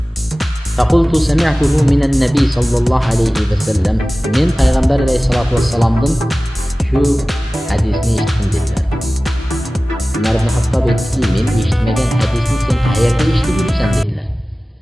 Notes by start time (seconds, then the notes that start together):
Already playing: A1
0.16 A1, open hi-hat
0.31 closed hi-hat, high conga
0.41 kick, clap, closed hi-hat
0.55 closed hi-hat
0.65 A1, open hi-hat
0.80 closed hi-hat
0.90 G1, kick, closed hi-hat
1.04 high conga, low conga
1.14 A1, open hi-hat
1.29 closed hi-hat
1.39 kick, clap, closed hi-hat
1.63 open hi-hat, high conga
1.78 closed hi-hat, low conga
1.88 kick, closed hi-hat, low conga
2.03 closed hi-hat
2.13 A1, open hi-hat
2.28 closed hi-hat, high conga
2.37 kick, clap, closed hi-hat
2.52 closed hi-hat
2.62 A1, open hi-hat
2.77 closed hi-hat
2.86 G1, kick, closed hi-hat
3.01 clap, high conga, low conga
3.11 open hi-hat
3.26 A1, closed hi-hat, low conga
3.36 kick, clap, closed hi-hat
3.50 C2
3.60 open hi-hat, high conga
3.75 E2, closed hi-hat
3.85 F1, kick, closed hi-hat
3.99 A3 C4 E4 G4
4.09 F1, open hi-hat
4.24 A3 C4 E4 G4, closed hi-hat, high conga
4.34 kick, clap, closed hi-hat
4.49 closed hi-hat
4.59 F1, open hi-hat
4.73 closed hi-hat
4.83 C2, kick, closed hi-hat
4.98 A3 C4 E4 G4, high conga, low conga
5.08 F1, open hi-hat
5.23 closed hi-hat
5.32 A3 C4 E4 G4, kick, clap, closed hi-hat
5.56 A3 C4 E4 G4, open hi-hat, high conga
5.72 closed hi-hat, low conga
5.82 kick, closed hi-hat, low conga
5.96 A3 C4 E4 G4
6.06 F1, open hi-hat
6.20 A3 C4 E4 G4, closed hi-hat, high conga
6.31 kick, clap, closed hi-hat
6.46 closed hi-hat
6.55 F1, open hi-hat
6.70 closed hi-hat
6.80 C2, kick, closed hi-hat
6.94 A3 C4 E4 G4, high conga, low conga
7.05 open hi-hat
7.19 F1, closed hi-hat, low conga
7.29 A3 C4 E4 G4, kick, clap, closed hi-hat
7.44 A1
7.54 G3 B3 D4 E4, open hi-hat, high conga
7.68 C2, closed hi-hat
7.78 C2, kick, closed hi-hat
7.93 G3 B3 D4 E4
8.03 C2, open hi-hat
8.18 G3 B3 D4 E4, closed hi-hat, high conga
8.28 kick, clap, closed hi-hat
8.42 closed hi-hat
8.52 C2, open hi-hat
8.67 closed hi-hat
8.77 G1, kick, closed hi-hat
8.91 G3 B3 D4 E4, high conga, low conga
9.01 C2, open hi-hat
9.16 closed hi-hat
9.26 G3 B3 D4 E4, kick, clap, closed hi-hat
9.50 G3 B3 D4 E4, open hi-hat, high conga
9.65 closed hi-hat, low conga
9.75 kick, closed hi-hat, low conga
9.89 G3 B3 D4 E4
10.00 C2, open hi-hat
10.14 G3 B3 D4 E4, closed hi-hat, high conga
10.24 kick, clap, closed hi-hat
10.39 closed hi-hat
10.49 C2, open hi-hat
10.64 closed hi-hat
10.73 kick, closed hi-hat
10.87 G3 B3 D4 E4, high conga, low conga
10.98 open hi-hat
11.12 closed hi-hat, low conga
11.22 G3 B3 D4 E4, kick, clap, closed hi-hat
11.37 closed hi-hat
11.47 G1 G3 B3 C4 D4, open hi-hat, high conga
11.62 E2, closed hi-hat
11.72 A1 B3, kick, closed hi-hat
11.86 G3 B3 C4 D4
11.96 A1 D4, open hi-hat
12.11 G3 B3 C4 D4, closed hi-hat, high conga
12.21 kick, clap, closed hi-hat
12.36 closed hi-hat
12.45 A1, open hi-hat
12.60 closed hi-hat
12.70 G1 C4, kick, closed hi-hat
12.85 G3 B3 C4 D4, high conga, low conga
12.95 A1, open hi-hat
13.10 closed hi-hat
13.19 G3 B3 C4 D4, kick, clap, closed hi-hat
13.44 G3 B3 C4 D4, open hi-hat, high conga
13.59 closed hi-hat, low conga
13.68 E4, kick, closed hi-hat, low conga
13.83 G3 B3 C4 D4
13.93 A1, open hi-hat